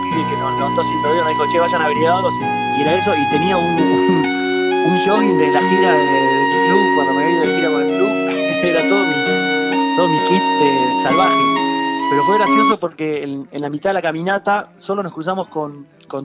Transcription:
0.00 0.12 C#4 soft
0.00 0.12 F#4 soft
0.00 2.41 B5 medium
0.11 1.90 B1 medium
0.11 0.57 B2 medium
0.11 0.57 D#3 medium
0.11 0.57 F#3 medium
0.11 0.57 B3 medium
0.11 0.57 D#4 medium
0.11 0.56 G#4 medium
0.57 1.02 F#3 soft
0.57 1.02 B3 soft
0.57 1.03 D#4 soft
0.57 1.03 G#4 soft
1.03 2.40 F#3 medium
1.03 2.40 B3 soft
1.03 2.39 D#4 medium
1.03 2.38 G#4 medium
1.95 2.38 B1 medium
2.40 2.82 A#1 medium
2.40 2.84 F#3 soft
2.40 2.85 B3 soft
2.40 2.86 D#4 soft
2.40 2.86 G#4 soft
2.40 3.80 G#5 medium
2.85 3.27 G#1 medium
2.85 3.31 F#3 medium
2.85 3.30 B3 medium
2.85 3.29 D#4 medium
2.85 3.29 G#4 medium
3.30 3.73 F#1 medium
3.30 3.75 F#3 soft
3.30 3.77 B3 soft
3.30 3.77 D#4 soft
3.30 3.77 G#4 soft
3.76 5.59 F#3 medium
3.76 5.14 C#4 medium
3.76 5.13 F#4 medium
3.76 5.12 A#4 medium
3.76 4.26 A#5 medium
4.24 4.72 F#5 medium
4.71 5.17 G#5 medium
5.12 5.58 C#4 soft
5.12 5.59 F#4 soft
5.12 5.59 A#4 soft
5.12 5.24 A#5 medium
5.22 5.32 B5 medium
5.30 7.44 A#5 loud
5.59 6.05 F#3 medium
5.59 6.06 C#4 medium
5.59 6.05 F#4 medium
5.59 6.03 A#4 medium
6.04 6.50 C#4 soft
6.04 6.51 F#4 soft
6.04 6.51 A#4 soft
6.50 7.42 F#3 medium
6.50 7.43 C#4 medium
6.50 7.43 F#4 medium
6.50 7.43 A#4 medium
7.43 8.80 D#3 medium
7.43 8.80 F#3 medium
7.43 8.82 C#4 medium
7.43 8.79 A#4 medium
7.43 7.87 F#5 medium
7.90 8.32 E5 medium
8.35 8.81 D#5 medium
8.79 9.25 C#4 soft
8.79 9.25 D#4 soft
8.79 9.25 A#4 soft
8.79 9.74 F#5 loud
9.25 9.71 D#3 medium
9.25 9.71 F#3 medium
9.25 9.72 C#4 medium
9.25 9.71 D#4 medium
9.25 9.70 A#4 medium
9.71 10.16 C#4 soft
9.71 10.16 D#4 soft
9.71 10.17 A#4 soft
9.71 11.09 A#5 loud
10.16 11.08 F#3 medium
10.16 11.09 C#4 medium
10.16 11.09 D#4 medium
10.16 11.10 A#4 medium
11.09 11.55 E3 medium
11.09 11.55 G#3 medium
11.09 11.55 C#4 medium
11.09 11.55 E4 medium
11.09 11.54 G#4 medium
11.09 11.57 C#6 loud
11.55 12.47 C#4 soft
11.55 12.46 E4 soft
11.55 12.45 G#4 soft
11.55 12.00 A#5 loud
12.00 12.49 B5 loud
12.46 12.72 C#4 soft
12.46 12.72 E4 soft
12.46 12.72 G#4 medium
12.46 12.72 C#6 loud

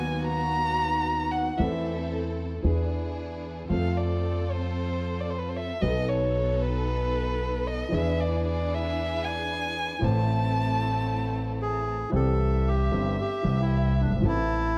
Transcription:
0.00 1.48 D#2 medium
0.00 1.49 D#2 medium
0.00 1.48 D#3 medium
0.00 1.48 F#3 soft
0.00 1.48 B3 medium
0.00 1.48 B3 soft
0.00 1.48 D#4 medium
0.00 1.48 F#4 medium
0.00 1.49 F#4 medium
0.00 0.26 G#5 medium
0.27 1.32 A#5 loud
1.31 1.59 F#5 medium
1.58 2.59 E2 medium
1.58 2.59 E3 medium
1.58 2.59 A3 soft
1.58 2.59 C4 medium
1.58 2.60 C4 medium
1.58 2.59 E4 medium
1.58 2.59 A4 medium
1.58 2.60 A4 medium
1.58 2.11 E5 medium
2.62 3.65 E2 medium
2.62 2.64 E3 soft
2.62 3.65 E3 medium
2.62 3.65 B3 soft
2.62 3.64 D4 medium
2.62 3.65 D4 soft
2.62 3.65 E4 soft
2.62 3.65 G#4 medium
2.67 3.66 G#4 medium
3.69 5.71 F2 medium
3.69 5.71 F3 medium
3.69 5.70 A3 soft
3.69 5.70 C4 medium
3.69 5.71 C4 soft
3.69 5.71 F4 medium
3.69 5.71 A4 medium
3.69 5.72 A4 medium
3.69 3.99 F5 medium
3.97 4.53 D5 medium
4.51 5.22 C5 medium
5.21 5.31 D5 medium
5.30 5.40 C5 medium
5.38 5.51 B4 medium
5.49 5.58 C5 medium
5.56 5.83 E5 medium
5.80 7.82 B1 medium
5.80 7.81 B2 medium
5.80 7.81 F#3 medium
5.80 7.81 B3 medium
5.80 7.81 D#4 medium
5.80 7.82 D#4 soft
5.80 7.81 A4 medium
5.80 6.11 D#5 medium
5.84 7.83 A4 medium
6.09 6.63 C#5 medium
6.61 7.68 B4 medium
7.67 7.95 D#5 medium
7.90 9.91 E2 medium
7.90 9.92 E2 medium
7.90 9.91 E3 medium
7.90 9.91 B3 soft
7.90 9.91 D4 medium
7.90 9.92 D4 soft
7.90 9.91 E4 medium
7.90 9.91 G#4 medium
7.90 9.92 G#4 medium
7.90 8.22 E5 medium
8.20 8.45 D5 medium
8.46 8.76 D5 medium
8.74 9.25 E5 loud
9.24 10.06 G#5 loud
9.99 12.02 A1 medium
9.99 12.03 A1 medium
9.99 12.03 A2 medium
9.99 12.02 E3 soft
9.99 12.02 A3 soft
9.99 12.03 A3 medium
9.99 12.03 C4 medium
9.99 12.02 E4 medium
10.03 12.04 C5 medium
10.03 11.88 A5 medium
11.62 12.11 G#4 medium
12.10 12.88 C2 medium
12.10 12.89 C2 medium
12.10 12.88 C3 medium
12.10 12.87 E3 medium
12.10 12.88 G3 medium
12.10 12.88 C4 medium
12.14 12.89 G4 medium
12.14 12.69 A4 medium
12.14 14.27 E5 medium
12.68 13.16 G4 medium
12.91 13.15 G1 medium
12.91 13.14 G2 medium
12.91 13.14 E3 medium
12.91 13.15 G3 medium
12.91 13.14 C4 medium
12.91 13.15 G4 medium
13.21 13.61 G4 medium
13.42 14.20 C2 medium
13.42 14.04 C2 medium
13.42 14.21 C3 medium
13.42 14.19 E3 soft
13.42 14.20 G3 soft
13.42 14.21 C4 medium
13.42 14.21 G4 medium
13.62 14.01 E4 medium
14.01 14.11 F#1 soft
14.01 14.10 F#1 soft
14.01 14.12 D4 medium
14.10 14.18 G1 soft
14.10 14.16 G1 soft
14.16 14.24 G#1 medium
14.16 14.23 G#1 medium
14.21 14.77 A1 medium
14.21 14.77 A2 medium
14.21 14.77 E3 medium
14.21 14.77 A3 medium
14.21 14.77 C4 medium
14.21 14.77 A4 medium
14.26 14.77 E4 loud
14.26 14.77 A5 medium

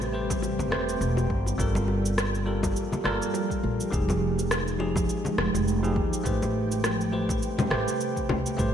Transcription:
0.00 0.72 A1 medium
0.00 1.26 C3 medium
0.00 3.88 G3 medium
0.00 0.13 A3 medium
0.00 1.28 C4 medium
0.00 0.13 G4 medium
0.00 3.88 G4 medium
0.00 0.14 B4 medium
0.00 0.15 C5 loud
0.00 high bongo medium
0.00 shaker soft
0.13 0.68 A3 medium
0.13 0.69 G4 medium
0.13 0.69 B4 medium
0.13 0.69 C5 medium
0.30 kick medium
0.30 low conga medium
0.30 shaker medium
0.42 high bongo medium
0.42 shaker medium
0.59 high conga medium
0.59 low conga medium
0.59 shaker soft
0.71 0.97 E1 medium
0.71 0.90 A3 medium
0.71 0.90 G4 medium
0.71 0.90 B4 medium
0.71 0.90 C5 loud
0.71 cross-stick medium
0.71 high bongo soft
0.71 high conga medium
0.89 shaker medium
1.01 1.30 E1 medium
1.01 shaker medium
1.17 high bongo medium
1.17 shaker soft
1.30 1.55 G1 medium
1.30 6.21 F3 medium
1.30 3.90 A#3 medium
1.30 kick loud
1.46 high bongo medium
1.46 shaker medium
1.58 2.72 G1 medium
1.58 2.43 G3 medium
1.58 2.43 F4 medium
1.58 2.44 A4 medium
1.58 2.44 A#4 medium
1.58 kick loud
1.58 shaker medium
1.75 low conga medium
1.75 shaker soft
1.88 high bongo medium
2.06 shaker medium
2.18 cross-stick medium
2.18 high bongo soft
2.18 shaker medium
2.35 shaker soft
2.46 3.01 G3 medium
2.46 3.02 F4 medium
2.46 3.02 A4 medium
2.46 3.02 A#4 medium
2.63 kick loud
2.63 high bongo medium
2.63 low conga medium
2.63 shaker medium
2.76 shaker medium
2.92 high bongo soft
2.92 high conga medium
2.92 low conga medium
2.92 shaker soft
3.04 3.19 G1 medium
3.04 3.23 G3 medium
3.04 3.23 F4 medium
3.04 3.23 A4 medium
3.04 3.24 A#4 loud
3.04 cross-stick medium
3.04 high conga medium
3.22 shaker medium
3.34 high bongo medium
3.34 shaker medium
3.51 kick medium
3.51 shaker soft
3.63 3.77 A#1 medium
3.63 high bongo medium
3.80 shaker medium
3.91 5.05 F1 medium
3.91 4.76 F3 medium
3.91 6.23 G#3 medium
3.91 4.76 D#4 medium
3.91 6.23 D#4 medium
3.91 4.77 G4 medium
3.91 4.77 G#4 medium
3.91 8.74 G5 medium
3.91 kick loud
3.91 shaker medium
4.09 high bongo medium
4.09 low conga medium
4.09 shaker soft
4.38 high bongo soft
4.38 shaker medium
4.51 cross-stick medium
4.51 shaker medium
4.68 shaker soft
4.79 5.34 F3 medium
4.79 5.35 D#4 medium
4.79 5.35 G4 medium
4.79 5.35 G#4 medium
4.79 high bongo medium
4.96 kick medium
4.96 low conga medium
4.96 shaker medium
5.09 high bongo soft
5.09 shaker soft
5.25 high conga medium
5.25 low conga medium
5.25 shaker soft
5.38 5.52 F1 medium
5.38 cross-stick medium
5.38 high conga medium
5.54 5.98 F1 medium
5.54 high bongo medium
5.54 shaker medium
5.68 shaker medium
5.83 5.98 F3 medium
5.83 5.98 D#4 medium
5.83 5.99 G4 medium
5.83 5.99 G#4 medium
5.83 high bongo soft
5.83 shaker soft
5.96 6.10 D#2 medium
5.96 kick loud
6.13 shaker medium
6.24 7.38 A1 medium
6.24 8.74 C3 medium
6.24 8.74 G3 medium
6.24 7.09 A3 medium
6.24 7.09 G4 medium
6.24 7.10 B4 medium
6.24 7.10 C5 medium
6.24 kick loud
6.24 shaker soft
6.42 high bongo soft
6.42 low conga medium
6.42 shaker soft
6.72 shaker medium
6.84 cross-stick medium
6.84 high bongo medium
6.84 shaker medium
7.01 shaker soft
7.12 7.67 A3 medium
7.12 7.68 G4 medium
7.12 7.68 B4 medium
7.12 7.68 C5 medium
7.12 high bongo soft
7.29 kick medium
7.29 low conga medium
7.29 shaker medium
7.42 shaker medium
7.58 high bongo medium
7.58 high conga medium
7.58 low conga medium
7.58 shaker soft
7.70 7.85 A1 medium
7.70 7.89 A3 medium
7.70 7.89 G4 medium
7.70 7.89 B4 medium
7.70 7.90 C5 medium
7.70 cross-stick medium
7.70 high conga medium
7.88 high bongo soft
7.88 shaker medium
8.00 shaker medium
8.17 kick medium
8.17 shaker soft
8.29 8.43 C2 medium
8.29 high bongo medium
8.29 low conga medium
8.46 shaker medium
8.57 8.74 A1 medium
8.57 8.74 A3 medium
8.57 8.74 C4 medium
8.57 8.74 G4 medium
8.57 8.74 B4 medium
8.57 8.74 C5 loud
8.57 kick loud
8.57 high bongo medium
8.57 shaker soft

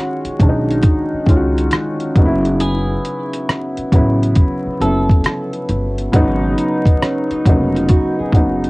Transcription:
0.00 0.17 D#3 medium
0.00 0.17 G#3 medium
0.00 0.18 C#4 medium
0.00 0.22 F#4 loud
0.00 2.60 F#4 medium
0.25 muted upright bass stroke soft
0.25 closed hi-hat soft
0.39 0.79 B1 medium
0.39 1.15 D#3 medium
0.39 1.15 G#3 medium
0.39 1.16 C#4 medium
0.39 0.50 D4 medium
0.39 kick medium
0.39 closed hi-hat medium
0.49 1.20 D#4 medium
0.70 closed hi-hat soft
0.82 kick medium
0.82 closed hi-hat medium
1.13 muted upright bass stroke soft
1.26 1.67 C#2 medium
1.26 2.15 D#3 medium
1.26 2.16 G#3 medium
1.26 2.16 C#4 medium
1.26 1.37 F4 medium
1.26 kick medium
1.26 closed hi-hat medium
1.36 2.20 F#4 medium
1.58 closed hi-hat soft
1.71 cross-stick loud
1.71 closed hi-hat medium
2.00 closed hi-hat soft
2.15 2.95 F#1 loud
2.15 3.59 C#3 medium
2.15 3.60 F#3 medium
2.15 3.61 B3 medium
2.15 2.26 D#4 medium
2.15 kick medium
2.15 closed hi-hat soft
2.25 3.65 E4 loud
2.45 closed hi-hat soft
2.60 4.77 G#4 medium
2.60 closed hi-hat medium
3.05 closed hi-hat medium
3.34 closed hi-hat medium
3.49 cross-stick loud
3.49 closed hi-hat medium
3.77 muted upright bass stroke soft
3.77 closed hi-hat soft
3.92 4.32 A1 medium
3.92 4.68 C#3 medium
3.92 4.68 F#3 medium
3.92 4.69 B3 medium
3.92 4.70 E4 medium
3.92 kick medium
3.92 closed hi-hat medium
4.23 closed hi-hat soft
4.35 kick medium
4.35 closed hi-hat medium
4.66 muted upright bass stroke soft
4.80 5.20 F#1 medium
4.80 5.90 C#3 medium
4.80 5.91 F#3 medium
4.80 5.91 B3 medium
4.80 5.92 E4 medium
4.80 5.50 A4 medium
4.80 closed hi-hat medium
5.09 kick medium
5.09 closed hi-hat soft
5.24 cross-stick loud
5.24 closed hi-hat medium
5.53 closed hi-hat soft
5.69 6.09 G1 medium
5.69 closed hi-hat medium
5.98 closed hi-hat soft
6.12 6.53 G#1 loud
6.12 7.22 C#3 loud
6.12 7.23 F#3 loud
6.12 7.24 B3 loud
6.12 7.24 D#4 loud
6.12 kick loud
6.12 closed hi-hat medium
6.58 closed hi-hat medium
6.86 kick medium
6.86 closed hi-hat medium
7.02 7.31 C#4 medium
7.02 cross-stick loud
7.02 closed hi-hat medium
7.31 7.75 D#4 medium
7.31 muted upright bass stroke soft
7.31 closed hi-hat soft
7.45 7.85 F1 medium
7.45 8.21 C#3 medium
7.45 8.22 F#3 medium
7.45 7.55 A#3 medium
7.45 8.23 D#4 loud
7.45 kick medium
7.45 closed hi-hat medium
7.54 8.25 B3 medium
7.75 7.89 F4 medium
7.75 closed hi-hat soft
7.88 8.17 F#4 medium
7.88 kick medium
7.88 closed hi-hat medium
8.19 8.70 G#4 medium
8.19 muted upright bass stroke soft
8.33 8.70 F#1 medium
8.33 8.70 C#3 medium
8.33 8.70 F#3 medium
8.33 8.70 B3 medium
8.33 kick medium
8.33 closed hi-hat soft
8.37 8.70 D#4 medium
8.64 closed hi-hat soft

